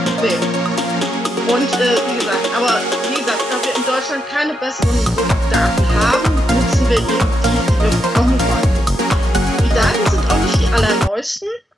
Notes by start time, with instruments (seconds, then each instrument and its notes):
Already playing: grand piano A#2 F3 A#3 C#4 A#4, analog synth pad F3 C#4 A#4, riser
0.05 grand piano A#2 F3 A#3 C#4 A#4, supersaw synth F3 A#3 C#4 A#4 C5, synth pluck C5, snare, closed hi-hat, shaker
0.18 supersaw synth F3 A#3 C#4 A#4 D#5, synth pluck D#5, closed hi-hat, shaker
0.30 open hi-hat, shaker
0.42 supersaw synth F3 A#3 C#4 A#4 C#5, synth pluck C#5, snare, closed hi-hat, shaker
0.54 supersaw synth F3 A#3 C#4 A#4 C#5, synth pluck C#5, closed hi-hat, shaker
0.66 closed hi-hat, high woodblock
0.77 supersaw synth F3 A#3 C#4 A#4 F5, synth pluck F5, snare, open hi-hat, shaker
0.90 closed hi-hat, shaker
1.00 grand piano F#3 A#3 C#4 G#4, analog synth pad F#3 A#3 G#4, supersaw synth F#3 A#3 C#4 G#4 C#5, synth pluck C#5, snare, closed hi-hat, shaker
1.13 closed hi-hat
1.25 snare, open hi-hat, high woodblock, shaker
1.37 supersaw synth F#3 A#3 C#4 G#4 A#4, synth pluck A#4, closed hi-hat, shaker
1.49 supersaw synth F#3 A#3 C#4 G#4 C#5, synth pluck C#5, snare, closed hi-hat, shaker
1.61 closed hi-hat, shaker
1.73 supersaw synth F#3 A#3 C#4 G#4 F#5, synth pluck F#5, snare, open hi-hat, shaker
1.85 closed hi-hat, shaker
1.95 grand piano F#3 A#3 C#4 G#4, supersaw synth F#3 A#3 C#4 G#4 C#5, synth pluck C#5, snare, closed hi-hat, shaker
2.08 closed hi-hat, shaker
2.20 snare, open hi-hat, shaker
2.32 supersaw synth F#3 A#3 C#4 G#4 A#4, synth pluck A#4, closed hi-hat, shaker
2.44 supersaw synth F#3 A#3 C#4 G#4 C#5, synth pluck C#5, snare, closed hi-hat, shaker
2.56 closed hi-hat, high woodblock
2.68 supersaw synth F#3 A#3 C#4 G#4 F#5, synth pluck F#5, snare, open hi-hat, shaker
2.80 closed hi-hat, shaker
2.90 grand piano F#3 A#3 C#4 G#4, supersaw synth F#3 A#3 C#4 G#4 C#5, synth pluck C#5, snare, closed hi-hat, shaker
3.04 snare, closed hi-hat, shaker
3.16 snare, open hi-hat, high woodblock, shaker
3.27 supersaw synth F#3 A#3 C#4 G#4 A#4, synth pluck A#4, snare, open hi-hat, shaker
3.38 grand piano F#3 A#3 C#4 G#4, supersaw synth F#3 A#3 C#4 G#4 C#5, synth pluck C#5, snare, closed hi-hat, shaker
3.52 snare, closed hi-hat, shaker
3.63 snare, open hi-hat, shaker
3.75 supersaw synth F#3 A#3 C#4 G#4 A#4, synth pluck A#4, snare, closed hi-hat, shaker
4.82 analog synth bass A#1, supersaw synth F3 A#3 C#4 A#4 C#5, analog synth pad F3 C#4 A#4, synth pluck C#5, kick, closed hi-hat, ride, crash, sub drop, shaker
4.94 closed hi-hat, shaker
5.06 analog synth bass A#1, open hi-hat, high woodblock, shaker
5.18 supersaw synth F3 A#3 C#4 A#4 C5, synth pluck C5, closed hi-hat, shaker
5.30 analog synth bass A#1, synth pluck C#5, kick, clap, closed hi-hat, ride, shaker
5.42 closed hi-hat, shaker
5.54 analog synth bass A#1, supersaw synth F3 A#3 C#4 A#4 F5, synth pluck F5, open hi-hat, shaker
5.66 closed hi-hat, shaker
5.77 analog synth bass A#1, supersaw synth F3 A#3 C#4 A#4 C5, synth pluck C5, kick, closed hi-hat, ride, shaker
5.89 analog synth bass A#1, supersaw synth F3 A#3 C#4 A#4 D#5, synth pluck D#5, closed hi-hat
6.01 analog synth bass A#1, open hi-hat, shaker
6.13 supersaw synth F3 A#3 C#4 A#4 C5, synth pluck C5, closed hi-hat, shaker
6.25 analog synth bass A#1, supersaw synth F3 A#4 D#5, synth pluck D#5, kick, clap, closed hi-hat, ride, shaker
6.37 closed hi-hat, high woodblock, shaker
6.49 analog synth bass A#1, supersaw synth F3 A#3 C#4 A#4 F5, synth pluck F5, open hi-hat, shaker
6.61 closed hi-hat, shaker
6.73 analog synth bass A#1, supersaw synth C#4 C#5, synth pluck C#5, kick, closed hi-hat, ride, shaker
6.85 closed hi-hat, shaker
6.96 analog synth bass A#1, open hi-hat, high woodblock, shaker
7.08 supersaw synth F3 A#3 C#4 A#4 C5, synth pluck C5, open hi-hat, shaker
7.20 analog synth bass A#1, synth pluck C#5, kick, clap, closed hi-hat, ride, shaker
7.32 closed hi-hat, shaker
7.44 analog synth bass A#1, supersaw synth F3 A#3 C#4 A#4 F5, synth pluck F5, open hi-hat, shaker
7.56 closed hi-hat, shaker
7.68 analog synth bass A#1, supersaw synth F3 A#3 C#4 A#4 C5, synth pluck C5, kick, closed hi-hat, ride, shaker
7.80 analog synth bass A#1, supersaw synth F3 A#3 C#4 A#4 D#5, synth pluck D#5, closed hi-hat
7.92 analog synth bass A#1, open hi-hat, shaker
8.04 supersaw synth F3 A#3 C#4 A#4 C5, synth pluck C5, closed hi-hat, shaker
8.16 analog synth bass A#1, supersaw synth F3 C#4, synth pluck D#5, kick, clap, closed hi-hat, ride, shaker
8.28 closed hi-hat, high woodblock, shaker
8.39 analog synth bass A#1, supersaw synth F3 A#3 C#4 A#4 F5, synth pluck F5, open hi-hat, shaker
8.51 closed hi-hat, shaker
8.63 analog synth bass F#1, analog synth pad F#3 A#3 G#4, supersaw synth F#3 A#3 C#4 C#5, synth pluck C#5, kick, closed hi-hat, ride, shaker
8.75 closed hi-hat, shaker
8.87 analog synth bass F#1, open hi-hat, high woodblock, shaker
8.99 supersaw synth F#3 A#3 C#4 G#4 A#4, synth pluck A#4, closed hi-hat, shaker
9.11 analog synth bass F#1, synth pluck C#5, kick, clap, closed hi-hat, ride, shaker
9.23 closed hi-hat, shaker
9.35 analog synth bass F#1, supersaw synth F#3 A#3 C#4 G#4 F#5, synth pluck F#5, open hi-hat, shaker
9.47 closed hi-hat, shaker
9.58 analog synth bass F#1, supersaw synth F#3 A#3 C#4 G#4 A#4, synth pluck A#4, kick, closed hi-hat, ride, shaker
9.70 analog synth bass F#1, supersaw synth F#3 A#3 C#4 G#4 D#5, synth pluck D#5, closed hi-hat
9.82 analog synth bass F#1, open hi-hat, shaker
9.94 supersaw synth F#3 A#3 C#4 G#4 A#4, synth pluck A#4, closed hi-hat, shaker
10.06 analog synth bass F#1, supersaw synth C#4, synth pluck D#5, kick, clap, closed hi-hat, ride, shaker
10.18 closed hi-hat, high woodblock, shaker
10.30 analog synth bass F#1, supersaw synth F#3 A#3 C#4 G#4 F#5, synth pluck F#5, open hi-hat, shaker
10.42 closed hi-hat, shaker
10.54 analog synth bass F#1, supersaw synth F#3 A#3 C#4 G#4 C#5, synth pluck C#5, kick, closed hi-hat, ride, shaker
10.66 closed hi-hat, shaker
10.78 analog synth bass F#1, open hi-hat, high woodblock, shaker
10.89 supersaw synth F#3 A#3 C#4 G#4 A#4, synth pluck A#4, open hi-hat, shaker
11.01 analog synth bass F#1, synth pluck C#5, kick, clap, closed hi-hat, ride, shaker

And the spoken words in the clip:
Nee. Und äh, wie gesagt, aber wie gesagt, da wir in Deutschland keine besseren äh, Daten haben, nutzen wir eben die, die wir bekommen konnten. Mhm. Die Daten sind auch nicht die allerneuesten.